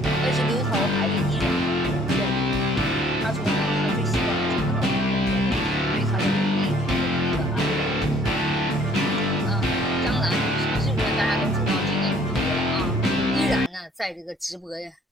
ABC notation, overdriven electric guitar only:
X:1
M:4/4
L:1/8
Q:"Swing" 1/4=88
K:Dm
V:1 name="Overdriven electric guitar" clef=bass
[D,,A,,D,] [D,,A,,] [G,,D,G,] [D,,A,,] [F,,C,F,] [D,,A,,] [C,G,C]2 | [D,,A,,D,] [D,,A,,] [G,,D,G,] [D,,A,,] [F,,C,F,] [D,,A,,] [C,G,C]2 | [D,,A,,D,] [D,,A,,] [G,,D,G,] [D,,A,,] [F,,C,F,] [D,,A,,] [D,,A,,D,] [D,,A,,] | [D,,A,,D,] [D,,A,,] [G,,D,G,] [D,,A,,] [F,,C,F,] [D,,A,,] [D,,A,,D,] [D,,A,,] |
[D,,A,,D,] [D,,A,,] [G,,D,G,] [D,,A,,] [F,,C,F,] [D,,A,,] [C,G,C]2 |]